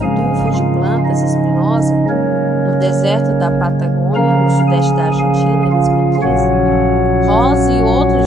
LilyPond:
<<
  \new Staff \with { instrumentName = "Pipe organ" } { \time 4/4 \key des \major \tempo 4 = 58 <aes' f'' aes''>8 <f' f''>8 <ees' ees''>4 <des' bes' des''>4. r8 | <bes' f'' bes''>8 <aes' aes''>8 <aes' f'' aes''>8 <f' f''>8 <bes,, ges' des'' ges''>2 | }
  \new Staff \with { instrumentName = "Pipe organ" } { \clef bass \time 4/4 \key des \major <des f aes des'>2 <des ges bes>2 | <des f des'>2 <bes, ges des'>2 | }
>>